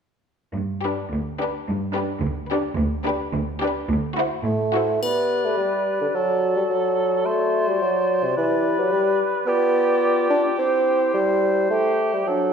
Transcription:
0.55 G2
0.83 D4 G4 B4
1.12 D2
1.40 D4 G4 B4
1.67 G2
1.95 D4 G4 B4
2.22 D2
2.51 D4 G4 B4
2.78 D2
3.06 D4 G4 B4
3.33 D2
3.61 D4 G4 B4
3.90 D2
4.17 E4 F#4 C5
4.45 A2 A3
4.75 E4 F#4 C5
5.03 B3 G4 B4 D5, triangle
5.45 A3
5.58 G3
6.01 D3
6.15 F#3 F#4 A4
6.57 G3
6.70 F#3
7.25 A3 C5 D5
7.68 G3
7.82 F#3
8.24 C3
8.36 E3 G4 B4
8.79 F#3
8.92 G3
9.46 B3 F4 G4 D5
10.30 D4
10.58 C4 E4 C5
11.14 G3
11.70 A3 G4
12.14 G3
12.27 F#3 D4 A4

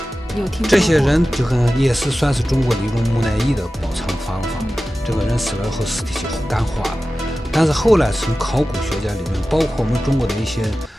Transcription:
Already playing: E3 A3 E4 F#4 B4 E5 B5
0.04 closed hi-hat
0.12 kick, closed hi-hat
0.29 F#1, snare, closed hi-hat
0.47 kick, closed hi-hat
0.55 snare, closed hi-hat
0.64 snare, closed hi-hat
0.73 E4 B4 E5, kick, snare, closed hi-hat
0.81 E2, snare, closed hi-hat, open hi-hat
0.90 snare, mid tom
0.98 E1 E3 B3 E4 B4, kick, closed hi-hat
1.07 snare
1.16 closed hi-hat
1.24 snare, closed hi-hat
1.33 B4, snare, closed hi-hat
1.42 closed hi-hat
1.50 E1, closed hi-hat
1.67 E4 B4 E5, closed hi-hat
1.76 snare
1.85 kick, closed hi-hat
1.93 snare, closed hi-hat
1.97 B5
2.02 snare, closed hi-hat
2.10 kick, snare, closed hi-hat
2.19 F#1, closed hi-hat, open hi-hat
2.36 kick, closed hi-hat
2.45 snare
2.54 closed hi-hat
2.62 snare
2.71 E4 B4 E5, snare, closed hi-hat
2.79 closed hi-hat
2.88 closed hi-hat
2.97 snare
3.05 closed hi-hat
3.23 E4 B4 E5, kick, snare, closed hi-hat
3.31 closed hi-hat
3.40 snare, closed hi-hat
3.48 kick, closed hi-hat
3.57 closed hi-hat, open hi-hat
3.66 closed hi-hat
3.74 E1 D5, kick, closed hi-hat
3.83 snare
3.92 closed hi-hat
4.00 snare, closed hi-hat
4.09 snare, closed hi-hat
4.17 closed hi-hat
4.26 E1, closed hi-hat
4.43 E4 B4 E5, closed hi-hat
4.52 snare
4.60 kick, closed hi-hat
4.69 snare, closed hi-hat
4.78 F#1, snare, closed hi-hat
4.86 kick, snare, closed hi-hat
4.95 closed hi-hat, open hi-hat
5.12 E1, kick, closed hi-hat
5.21 snare
5.29 closed hi-hat
5.38 snare
5.47 E4 B4 E5, snare, closed hi-hat
5.55 closed hi-hat
5.64 snare, closed hi-hat
5.72 D#1, snare
5.81 snare, closed hi-hat
5.98 kick, closed hi-hat, zap
6.07 snare, closed hi-hat
6.16 snare, closed hi-hat
6.24 E4 B4 E5, kick, closed hi-hat
6.33 F#1, closed hi-hat, open hi-hat
6.42 closed hi-hat
6.50 E1 B4, kick, closed hi-hat
6.59 snare
6.67 closed hi-hat
6.76 snare, closed hi-hat
6.85 snare, closed hi-hat
6.93 closed hi-hat
7.02 E1, closed hi-hat
7.19 E4 B4 E5, closed hi-hat
7.28 snare
7.36 kick, closed hi-hat
7.45 snare, closed hi-hat
7.49 D6
7.54 snare, closed hi-hat
7.62 kick, snare, closed hi-hat
7.71 F#1, closed hi-hat, open hi-hat
7.88 kick, closed hi-hat
7.97 snare
8.05 closed hi-hat
8.14 snare
8.23 E4 B4 E5, snare, closed hi-hat
8.31 closed hi-hat
8.40 closed hi-hat
8.48 snare
8.57 closed hi-hat
8.74 E4 B4 E5, kick, snare, closed hi-hat
8.83 closed hi-hat
8.92 snare, closed hi-hat
9.00 kick, closed hi-hat
9.09 closed hi-hat, open hi-hat
9.17 closed hi-hat
9.26 E1 D4, kick, closed hi-hat
9.35 snare
9.43 closed hi-hat
9.52 snare, closed hi-hat
9.60 snare, closed hi-hat
9.69 closed hi-hat
9.78 E1, closed hi-hat
9.95 E4 B4 E5, closed hi-hat
10.04 snare
10.12 kick, closed hi-hat
10.21 snare, closed hi-hat
10.29 snare, closed hi-hat
10.38 kick, snare, closed hi-hat
10.47 snare, closed hi-hat, open hi-hat
10.64 kick, snare, closed hi-hat
10.73 snare
10.81 closed hi-hat

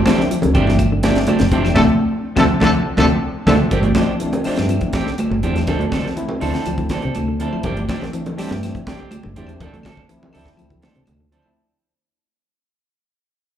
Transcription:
Already playing: F3
0.06 F3 A3 C4 D4 G4, snare, closed hi-hat, high conga, claves
0.18 snare, low conga
0.31 F3, closed hi-hat, high conga
0.42 D2, closed hi-hat, low conga
0.54 G1 F3 A3 C4 D4 G4, kick, closed hi-hat, claves
0.67 E3, snare, high conga
0.79 kick, closed hi-hat, high conga, claves
0.92 D3
1.03 F3 A3 C4 D4 G4, snare, closed hi-hat, high conga
1.15 snare, closed hi-hat
1.27 F1 D3 F3 C4 D4 G4, closed hi-hat, high conga, claves
1.39 F1, snare, closed hi-hat
1.51 E3 F3 A3 C4 D4 G4, kick, closed hi-hat
1.64 F3, snare, claves
1.75 D2 C3 D3 F3 A3 C4 D4 A4, kick, snare, high conga, claves
2.36 D2 C3 D3 F3 A3 C4 D4 A4, kick, snare, high conga, claves
2.60 D2 C3 D3 F3 A3 C4 D4, kick, snare, high conga, claves
2.64 A4
2.97 D2 C3 D3 F3 A3 C4 D4 A4, kick, snare, high conga, claves
3.47 D2 C3 D3 F3 A3 C4 D4 A4, kick, snare, high conga, claves
3.71 G1 E3 F3 C4 D4 G4, kick, closed hi-hat, high conga, low conga
3.83 closed hi-hat, high conga
3.95 F3 C4 D4 G4, kick, snare, closed hi-hat, high conga, claves
4.20 E3 F3 A3 C4 D4, closed hi-hat, high conga
4.33 closed hi-hat, low conga
4.44 F3 A3 C4 D4 G4, muted fingered electric bass stroke, open hi-hat, claves
4.57 G2, snare, closed hi-hat
4.69 F3, closed hi-hat, high conga, claves
4.81 E3, kick, closed hi-hat
4.93 F3 C4 D4 G4, kick, snare, closed hi-hat, high conga
5.07 D3, snare
5.18 closed hi-hat, high conga, claves
5.31 G1 D3, high conga
5.43 E2 F3 A3 C4 D4 G4, closed hi-hat
5.55 F3 A3 C4 D4, snare, closed hi-hat, claves
5.67 D2 D3 F3 C4 D4 A4, kick, snare, closed hi-hat, high conga, low conga
5.79 D3, closed hi-hat, high conga
5.91 F3 C4 D4 A4, kick, snare, closed hi-hat, high conga, claves
6.04 snare, low conga
6.16 E3 F3 A3 C4 E4, closed hi-hat, high conga
6.29 low conga
6.40 D2 F3 A3 C4 D4 E4 A4, open hi-hat, claves
6.54 C4 D4 A4, snare, closed hi-hat
6.66 D2 F3, closed hi-hat, high conga, claves
6.78 D2 E3, kick, closed hi-hat
6.89 F3 C4 D4 A4, kick, snare, closed hi-hat, high conga
7.02 C3 D3 C4 D4 A4, closed hi-hat
7.15 D2, closed hi-hat, high conga, claves
7.28 D3
7.39 F3 A3 C4 D4 E4 A4, closed hi-hat
7.53 F3 A3 C4 E4, muted fingered electric bass stroke, claves
7.63 G1 E3 F3 C4 D4 G4, kick, closed hi-hat, high conga, low conga
7.77 closed hi-hat, high conga
7.89 F3 C4 D4 G4, kick, snare, closed hi-hat, high conga, claves
8.02 snare, low conga
8.13 E3 F3 A3 C4 D4, closed hi-hat, high conga
8.26 closed hi-hat, low conga
8.38 F3 G3 A3 C4 D4 G4, muted fingered electric bass stroke, snare, open hi-hat, claves
8.50 G2, snare, closed hi-hat, high conga
8.63 F3, snare, closed hi-hat, high conga, claves
8.75 E3, kick, closed hi-hat
8.87 F3 C4 D4 G4, kick, snare, closed hi-hat, high conga
9.00 D3 C4 D4 G4
9.11 closed hi-hat, high conga, claves
9.23 G1 D3, high conga
9.36 E2 F3 A3 C4 D4 G4, closed hi-hat
9.47 F3 A3 C4 D4, closed hi-hat, claves
9.60 D2 E3 F3 C4 D4 A4, kick, closed hi-hat, high conga, low conga
9.74 D3, closed hi-hat, high conga
9.83 F3 C4 D4 A4, kick, snare, closed hi-hat, high conga, claves
9.97 kick
10.09 E3 F3 A3 C4 E4, closed hi-hat
10.23 low conga
10.33 D2 D3 F3 A3 C4 D4 E4 A4, open hi-hat, claves
10.46 kick, snare
10.57 D2 F3, closed hi-hat, high conga, claves
10.70 D2 E3, kick, closed hi-hat
10.82 F3 C4 D4 A4, snare, closed hi-hat, high conga
10.95 C3 D3, closed hi-hat
11.06 D2, closed hi-hat, high conga, claves
11.21 D3
11.31 F3 A3 C4 D4 E4 A4, closed hi-hat
11.42 F3 A3 C4 E4, muted clean electric guitar stroke, muted fingered electric bass stroke, claves

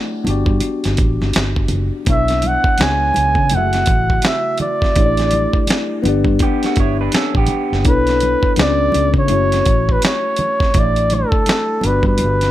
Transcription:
Already playing: A3 D4 E4 G4 C#5 D5 F#5
0.23 G1 B3 D4 F#4, closed hi-hat, high conga
0.29 G4 D5
0.46 G2, kick, low conga
0.60 closed hi-hat, muted conga, high conga
0.84 G1, snare, closed hi-hat
0.97 A1, kick, closed hi-hat, muted conga
1.21 G1, snare, high conga
1.33 G1, snare, closed hi-hat
1.56 kick
1.68 F#1, closed hi-hat, high conga, low conga
2.05 B1 B3 D4 E4, kick, closed hi-hat, muted conga
2.09 A4 C#5 E5
2.28 snare, closed hi-hat
2.42 closed hi-hat, muted conga, high conga
2.47 F#5
2.64 kick
2.78 C#2 B3 D4 F4 G#4, snare, closed hi-hat, high conga
2.82 C#5 G#5
3.14 C#2, closed hi-hat, high conga
3.35 C#3, kick, low conga
3.49 F#1 C#3 A3 E4, closed hi-hat, muted conga, high conga
3.55 F#4 E5 F#5
3.73 snare, closed hi-hat
3.86 A1, kick, closed hi-hat, muted conga
4.10 kick
4.22 snare, closed hi-hat
4.26 E5
4.58 closed hi-hat, muted conga, high conga, low conga
4.62 D5
4.82 kick, snare
4.95 A1 A3 D4 E4 G4, kick, closed hi-hat, muted conga
5.00 C#5
5.06 D5
5.17 snare, closed hi-hat
5.31 closed hi-hat, muted conga, high conga
5.53 kick
5.67 snare, closed hi-hat, muted conga, high conga
6.02 G1 B3 D4 F#5, closed hi-hat, muted conga, high conga
6.07 G4 D5
6.25 G2, kick, low conga
6.39 G4, kick, closed hi-hat, muted conga, high conga
6.43 B3
6.63 A3 F#4, snare, closed hi-hat
6.76 G1 E4, kick, closed hi-hat, muted conga
6.80 C#5
7.01 D4 B4
7.12 C#4 A4, muted fingered electric bass stroke, snare, closed hi-hat, muted conga
7.35 A1 B3 G4, kick
7.47 closed hi-hat, muted conga, high conga, low conga
7.72 F#1, snare
7.84 B1 B3 D4 E4 A4 B4 C#5, kick, closed hi-hat, muted conga
8.07 snare, closed hi-hat
8.20 closed hi-hat, high conga
8.43 kick
8.56 C#2 B3 D4 F4 G#4 C5, snare, closed hi-hat, muted conga, high conga
8.61 D5
8.66 C#4
8.92 C#2, closed hi-hat, muted conga, high conga
9.14 C#3, kick, low conga
9.19 C#5
9.26 A3 C#4 E4, closed hi-hat, high conga
9.30 F#1 F#4 C#5
9.52 snare, closed hi-hat
9.65 A1, kick, closed hi-hat
9.89 B4, kick
10.02 C#5, snare, closed hi-hat, muted conga
10.36 closed hi-hat, high conga, low conga
10.60 kick, snare
10.74 A1 A3 D4 E4 G4 C#5, kick, closed hi-hat, muted conga, low conga
10.79 D5
10.84 D5
10.96 closed hi-hat
11.10 closed hi-hat, muted conga, high conga
11.14 A4
11.32 kick
11.46 snare, closed hi-hat, high conga
11.81 G1 B3 D4 F#4, closed hi-hat, high conga
11.86 G4 B4 D5
12.03 G2, kick, low conga
12.07 B4
12.18 G1, closed hi-hat, high conga
12.41 snare, closed hi-hat

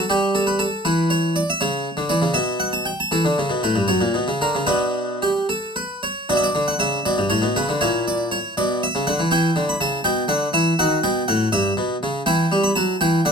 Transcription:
0.00 A4
0.10 G3 G4
0.35 A4
0.47 B4
0.59 A4
0.85 E3 B4
1.10 C#5
1.36 D5
1.50 E5
1.61 C#3 C#5
1.97 D3
2.09 E3 D5
2.22 C#3
2.34 B2 E5
2.60 F#5
2.73 A5
2.85 G5
3.00 A5
3.11 E3 A4
3.25 D3
3.38 C#3
3.50 B2
3.63 A2 B4
3.76 G2
3.88 F#2 C#5
4.01 A#2
4.14 B2
4.28 C#3
4.42 D3 A#4
4.55 C#3
4.67 B2 B3 D4 B4
5.22 G4
5.49 A4
5.76 B4
6.03 C#5
6.29 B2 D4 D5
6.37 E5
6.44 D5
6.55 D3
6.68 F#5
6.79 C#3 E5
7.06 B2 D5
7.18 G2
7.30 A2 C#5
7.42 B2
7.56 C#3 B4
7.69 D3
7.81 A#2 E4 C#5
8.08 D5
8.31 C#5
8.57 B2 D5
8.83 E5
8.95 C#3
9.07 D3 F#5
9.19 E3
9.31 E3 E4 G5
9.56 D3
9.69 B5
9.81 C#3 A5
10.04 B2 G5
10.28 D3 F#5
10.53 E3 E5
10.79 D#3 F#4 F#5
11.04 B2 G5
11.28 A2 F#5
11.52 G2 E5
11.77 B2
12.03 C#3
12.26 E3 E4 G5
12.52 G3
12.64 B5
12.76 F#3 A5
13.01 E3 G5
13.25 D3 F#5

